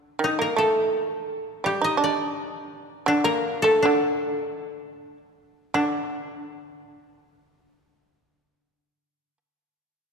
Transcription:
0.00 0.30 D4 medium
0.19 0.36 D#3 soft
0.24 2.10 D#4 medium
0.39 0.55 A#3 medium
0.39 0.64 A#4 medium
0.56 0.89 A3 medium
0.56 2.49 A4 medium
1.64 1.80 G3 medium
1.64 3.70 G4 medium
1.81 1.97 D#4 medium
1.81 2.10 D#5 medium
1.97 2.31 D4 medium
2.04 3.64 D5 medium
3.06 3.24 D3 medium
3.06 3.82 D4 medium
3.24 3.61 A#3 medium
3.24 3.68 A#4 medium
3.62 3.83 A3 medium
3.62 5.53 A4 medium
3.82 5.17 D3 soft
3.82 5.74 D4 medium
5.74 9.37 D3 medium
5.74 9.37 D4 soft

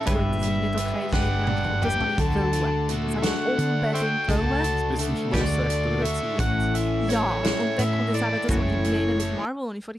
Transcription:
0.05 0.92 G1 medium
0.05 1.83 G2 medium
0.05 0.75 G3 medium
0.05 0.77 D4 medium
0.05 0.77 G4 medium
0.05 0.13 B4 medium
0.05 0.78 B4 medium
0.05 0.13 C#5 medium
0.05 1.09 E5 loud
0.05 kick loud
0.05 closed hi-hat medium
0.43 2.18 G3 medium
0.43 closed hi-hat medium
0.76 1.12 G3 medium
0.76 2.18 B3 medium
0.76 1.13 D4 medium
0.76 1.13 G4 medium
0.76 1.11 B4 medium
0.76 closed hi-hat medium
1.12 1.97 G1 medium
1.12 1.84 G3 medium
1.12 1.84 D4 medium
1.12 1.81 G4 medium
1.12 1.82 G4 medium
1.12 1.80 B4 medium
1.12 1.86 F#5 medium
1.12 kick medium
1.12 snare medium
1.47 3.57 D4 medium
1.47 high tom medium
1.64 mid tom medium
1.81 2.17 D4 soft
1.81 2.18 G4 medium
1.81 2.18 G4 soft
1.81 2.17 B4 medium
1.81 2.22 G5 medium
1.81 mid tom medium
2.00 floor tom medium
2.17 3.31 D2 medium
2.17 2.88 D3 medium
2.17 2.52 D3 medium
2.17 2.87 A3 medium
2.17 2.88 D4 medium
2.17 2.89 F#4 medium
2.17 2.90 A4 medium
2.17 kick loud
2.17 closed hi-hat medium
2.21 2.90 A5 loud
2.53 4.27 D3 medium
2.53 closed hi-hat medium
2.88 3.22 A3 medium
2.88 4.98 A3 medium
2.88 3.21 D4 medium
2.88 3.21 F#4 medium
2.88 3.21 A4 medium
2.88 closed hi-hat medium
3.18 3.27 E5 medium
3.22 3.94 D3 medium
3.22 4.28 A3 medium
3.22 3.93 D4 medium
3.22 3.93 F#4 medium
3.22 3.92 A4 medium
3.22 3.93 F#5 medium
3.22 snare loud
3.22 closed hi-hat medium
3.58 4.15 D3 medium
3.58 5.34 D4 medium
3.58 closed hi-hat medium
3.92 4.28 D4 soft
3.92 5.31 F#4 medium
3.92 4.28 A4 soft
3.92 4.03 C5 medium
3.92 4.01 E5 medium
3.92 4.33 G5 medium
3.92 closed hi-hat medium
4.28 5.13 C#2 medium
4.28 4.62 D3 medium
4.28 4.97 A3 medium
4.28 4.97 D4 medium
4.28 4.98 F#4 medium
4.28 5.00 A4 loud
4.28 5.00 A5 loud
4.28 kick medium
4.28 closed hi-hat medium
4.63 6.39 D3 medium
4.63 closed hi-hat medium
4.97 5.33 A3 medium
4.97 7.09 A3 medium
4.97 5.32 D4 medium
4.97 5.32 F#4 medium
4.97 5.31 A4 medium
4.97 closed hi-hat medium
5.32 6.18 D2 medium
5.32 6.04 D3 medium
5.32 6.37 A3 medium
5.32 6.03 D4 medium
5.32 6.03 F#4 medium
5.32 6.02 F#4 medium
5.32 5.42 G4 medium
5.32 6.01 A4 medium
5.32 5.41 B4 medium
5.32 6.05 D5 loud
5.32 kick medium
5.32 snare loud
5.32 closed hi-hat medium
5.70 6.39 D4 medium
5.70 closed hi-hat medium
6.02 6.38 D4 soft
6.02 6.38 F#4 soft
6.02 6.39 F#4 medium
6.02 6.37 A4 medium
6.02 6.39 E5 loud
6.02 closed hi-hat medium
6.37 7.52 A1 medium
6.37 7.08 A2 medium
6.37 8.14 A2 medium
6.37 7.44 E3 medium
6.37 7.07 A3 medium
6.37 7.07 C#4 medium
6.37 7.09 E4 medium
6.37 7.09 A4 medium
6.37 6.79 F#5 loud
6.37 kick loud
6.37 closed hi-hat medium
6.75 8.85 E3 medium
6.75 7.11 E5 loud
6.75 closed hi-hat medium
7.07 7.43 A3 medium
7.07 8.84 A3 medium
7.07 7.43 C#4 medium
7.07 7.42 E4 medium
7.07 7.42 A4 medium
7.07 7.84 C#5 loud
7.07 closed hi-hat medium
7.43 8.15 A2 medium
7.43 8.48 E3 medium
7.43 8.15 A3 medium
7.43 8.14 C#4 medium
7.43 8.13 E4 medium
7.43 8.14 E4 medium
7.43 8.12 A4 medium
7.43 snare loud
7.43 closed hi-hat medium
7.79 8.35 A2 medium
7.79 9.45 C#4 medium
7.79 8.18 E5 loud
7.79 closed hi-hat medium
8.13 8.47 A3 soft
8.13 8.48 E4 soft
8.13 9.45 E4 medium
8.13 8.48 A4 soft
8.13 8.49 D5 medium
8.13 closed hi-hat medium
8.47 9.34 F#1 medium
8.47 9.18 A2 medium
8.47 9.45 A2 medium
8.47 9.19 E3 medium
8.47 9.14 A3 medium
8.47 9.16 C#4 medium
8.47 9.16 E4 medium
8.47 8.56 F#4 medium
8.47 9.18 A4 medium
8.47 8.57 A4 medium
8.47 9.45 C#5 medium
8.47 kick loud
8.47 closed hi-hat medium
8.84 9.45 E3 medium
8.84 closed hi-hat soft
9.16 9.45 A3 medium
9.16 9.45 C#4 medium
9.16 9.45 E4 medium
9.16 9.45 A4 medium
9.16 closed hi-hat medium
9.20 9.45 A3 medium

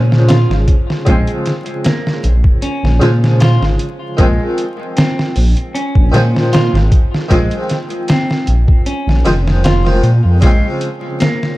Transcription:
0.00 0.45 A#2 medium
0.00 1.02 C#3 medium
0.00 1.02 F3 medium
0.00 1.03 G#3 medium
0.00 0.25 C#4 medium
0.00 1.04 C5 medium
0.12 snare soft
0.28 0.52 F4 medium
0.28 snare loud
0.28 closed hi-hat medium
0.50 0.66 G#1 medium
0.50 snare medium
0.68 kick medium
0.68 closed hi-hat medium
0.90 snare soft
1.05 1.25 A#1 loud
1.05 2.97 C#3 medium
1.05 2.97 F3 medium
1.05 1.30 G#3 medium
1.05 2.98 G#3 medium
1.05 kick loud
1.05 closed hi-hat medium
1.10 2.99 C4 medium
1.27 closed hi-hat soft
1.46 snare soft
1.46 closed hi-hat medium
1.66 closed hi-hat soft
1.84 2.22 A#3 medium
1.84 snare loud
1.84 closed hi-hat medium
2.07 snare soft
2.24 2.42 A#1 medium
2.24 closed hi-hat medium
2.44 kick medium
2.62 3.37 C#4 medium
2.62 closed hi-hat medium
2.83 2.99 A#1 medium
2.83 snare soft
3.00 3.57 A#2 medium
3.00 4.13 C#3 medium
3.00 4.14 F3 medium
3.00 4.15 G#3 medium
3.00 snare medium
3.00 closed hi-hat medium
3.04 4.15 C5 medium
3.24 snare medium
3.40 3.64 F4 medium
3.40 snare loud
3.40 closed hi-hat medium
3.62 3.78 G#1 medium
3.62 snare soft
3.79 closed hi-hat medium
4.17 4.37 A#1 loud
4.17 6.08 D#3 medium
4.17 6.09 F3 medium
4.17 4.42 G#3 medium
4.17 6.10 G#3 medium
4.17 kick loud
4.17 closed hi-hat medium
4.21 6.10 C4 medium
4.58 closed hi-hat medium
4.97 5.34 C4 medium
4.97 snare loud
4.97 closed hi-hat medium
5.19 snare soft
5.36 5.54 A#1 medium
5.36 open hi-hat medium
5.57 closed hi-hat soft
5.75 6.49 C#4 medium
5.75 closed hi-hat medium
5.95 6.11 A#1 medium
5.95 kick medium
6.12 6.69 A#2 medium
6.12 7.25 D#3 medium
6.12 7.26 F3 medium
6.12 7.27 G#3 medium
6.12 snare soft
6.12 closed hi-hat medium
6.16 7.28 C5 loud
6.36 snare soft
6.53 6.76 F4 medium
6.53 snare loud
6.53 closed hi-hat medium
6.73 6.89 G#1 loud
6.73 snare medium
6.92 kick medium
6.92 closed hi-hat medium
7.14 snare soft
7.29 7.49 A#1 loud
7.29 9.20 D#3 medium
7.29 9.21 F3 medium
7.29 7.54 G#3 medium
7.29 9.21 G#3 medium
7.29 kick loud
7.29 closed hi-hat medium
7.33 9.22 C4 medium
7.51 closed hi-hat soft
7.69 snare soft
7.69 closed hi-hat medium
7.90 closed hi-hat soft
8.08 8.46 C4 medium
8.08 snare loud
8.08 closed hi-hat medium
8.31 snare soft
8.47 8.66 A#1 medium
8.47 closed hi-hat medium
8.68 kick medium
8.86 9.61 C#4 medium
8.86 closed hi-hat medium
9.07 9.23 A#1 medium
9.07 snare soft
9.25 10.00 F1 medium
9.25 9.80 D#3 medium
9.25 9.80 F3 medium
9.25 9.80 G#3 medium
9.25 9.81 C5 medium
9.25 snare medium
9.25 closed hi-hat medium
9.48 snare medium
9.64 9.88 F4 loud
9.64 snare loud
9.64 closed hi-hat medium
9.84 10.37 D#3 medium
9.84 10.38 F3 medium
9.84 10.38 G#3 medium
9.84 10.39 C5 medium
9.84 snare soft
10.03 10.21 A#2 loud
10.03 closed hi-hat medium
10.25 10.40 F2 medium
10.41 10.60 A#1 loud
10.41 11.57 C#3 medium
10.41 11.57 F3 medium
10.41 10.66 G#3 medium
10.41 11.57 G#3 medium
10.41 kick loud
10.41 closed hi-hat medium
10.45 11.57 C4 medium
10.81 closed hi-hat medium
11.20 11.57 A#3 medium
11.20 snare loud
11.20 closed hi-hat medium
11.43 snare soft

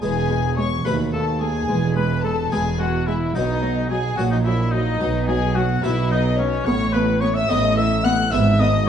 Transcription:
0.01 0.75 E1 medium
0.01 0.73 E2 medium
0.01 0.76 E2 medium
0.01 0.10 G#3 medium
0.01 0.81 G#3 soft
0.01 0.82 B3 soft
0.01 0.82 E4 soft
0.01 0.53 G#4 medium
0.01 0.54 G#4 medium
0.01 0.53 G#5 loud
0.29 0.37 G#3 medium
0.57 0.65 G#3 medium
0.57 0.69 C#5 medium
0.57 0.65 C#5 medium
0.57 0.85 C#6 loud
0.85 1.59 D#2 medium
0.85 1.56 D#2 medium
0.85 1.59 D#2 medium
0.85 0.93 A3 medium
0.85 1.65 A3 soft
0.85 1.65 B3 soft
0.85 1.65 F#4 soft
0.85 0.98 B4 medium
0.85 0.94 B4 medium
0.85 1.13 B5 medium
1.13 1.21 A3 medium
1.13 1.25 A4 medium
1.13 1.40 A4 medium
1.13 1.40 A5 loud
1.41 1.49 A3 medium
1.41 1.95 G#4 medium
1.41 1.97 G#4 medium
1.41 1.96 G#5 loud
1.69 2.42 E1 medium
1.69 2.40 E2 medium
1.69 2.42 E2 medium
1.69 1.77 G#3 medium
1.96 2.04 G#3 medium
1.96 2.23 B4 medium
1.96 2.24 B4 medium
1.96 2.23 B5 medium
2.24 2.32 G#3 medium
2.24 2.36 A4 medium
2.24 2.52 A4 medium
2.24 2.52 A5 loud
2.52 3.25 E1 medium
2.52 3.25 E2 medium
2.52 3.23 E2 medium
2.52 3.12 G#3 soft
2.52 2.60 G#3 medium
2.52 3.12 B3 soft
2.52 3.12 E4 soft
2.52 2.64 G#4 medium
2.52 2.80 G#4 medium
2.52 2.79 G#5 loud
2.79 2.87 G#3 medium
2.79 3.08 F#4 medium
2.79 3.07 F#5 medium
3.07 3.15 G#3 medium
3.07 3.34 E4 medium
3.07 3.15 E5 medium
3.35 4.08 B1 medium
3.35 4.08 B2 medium
3.35 4.06 B2 medium
3.35 3.43 F#3 medium
3.35 4.14 B3 soft
3.35 3.89 D#4 medium
3.35 3.90 D#4 medium
3.35 4.14 F#4 soft
3.35 3.90 D#5 loud
3.62 3.70 F#3 medium
3.90 3.98 F#3 medium
3.90 4.16 G#4 medium
3.90 4.17 G#4 medium
3.90 4.17 G#5 loud
4.17 4.91 A#1 medium
4.17 4.88 A#2 medium
4.17 4.91 A#2 medium
4.17 4.26 F#3 medium
4.17 4.97 C#4 soft
4.17 4.23 F#4 medium
4.17 4.32 F#4 medium
4.17 4.97 F#4 soft
4.17 4.32 F#5 medium
4.31 4.37 D#4 medium
4.31 4.38 D#4 medium
4.31 4.38 D#5 medium
4.44 4.53 F#3 medium
4.44 4.73 E4 medium
4.44 4.53 E4 medium
4.44 4.72 E5 loud
4.72 4.81 F#3 medium
4.72 5.27 D#4 medium
4.72 5.27 D#5 loud
5.01 5.74 B1 medium
5.01 5.74 B2 medium
5.01 5.71 B2 medium
5.01 5.09 F#3 medium
5.28 5.36 F#3 medium
5.28 5.57 G#4 medium
5.28 5.56 G#4 medium
5.28 5.55 G#5 loud
5.55 5.64 F#3 medium
5.55 5.85 F#4 medium
5.55 5.65 F#4 medium
5.55 5.83 F#5 loud
5.83 6.57 B1 medium
5.83 6.57 B2 medium
5.83 6.54 B2 medium
5.83 5.91 F#3 medium
5.83 6.44 B3 medium
5.83 6.10 E4 medium
5.83 6.11 E4 medium
5.83 6.44 F#4 medium
5.83 6.11 E5 loud
6.11 6.19 F#3 medium
6.11 6.24 D#4 medium
6.11 6.39 D#4 medium
6.11 6.38 D#5 loud
6.38 6.47 F#3 medium
6.38 6.67 C#4 medium
6.38 6.66 C#5 loud
6.65 7.40 A1 medium
6.65 7.40 A2 medium
6.65 7.37 A2 medium
6.65 6.74 B3 medium
6.65 6.94 C#5 loud
6.65 6.94 C#6 loud
6.93 7.02 B3 medium
6.93 7.22 B4 medium
6.93 7.22 B5 medium
7.20 7.30 B3 medium
7.20 7.36 C#5 medium
7.20 7.27 C#6 loud
7.34 7.50 E5 medium
7.34 7.49 E5 loud
7.34 7.50 E6 loud
7.48 8.22 A1 loud
7.48 8.20 A2 medium
7.48 8.23 A2 loud
7.48 7.57 B3 medium
7.48 8.09 B3 medium
7.48 8.10 D#4 medium
7.48 7.75 D#5 loud
7.48 7.77 D#5 loud
7.48 7.77 D#6 loud
7.76 7.85 B3 medium
7.76 8.05 E5 loud
7.76 8.05 E5 medium
7.76 8.04 E6 loud
8.04 8.12 B3 medium
8.04 8.32 F#5 medium
8.04 8.12 F#5 medium
8.04 8.32 F#6 loud
8.31 8.88 G#1 loud
8.31 8.88 G#2 medium
8.31 8.88 G#2 loud
8.31 8.88 G#3 medium
8.31 8.40 B3 medium
8.31 8.88 B3 medium
8.31 8.88 E4 medium
8.31 8.61 E5 loud
8.31 8.59 E5 loud
8.31 8.40 E6 loud
8.59 8.68 B3 medium
8.59 8.86 D#5 loud
8.59 8.88 D#5 loud
8.59 8.87 D#6 loud

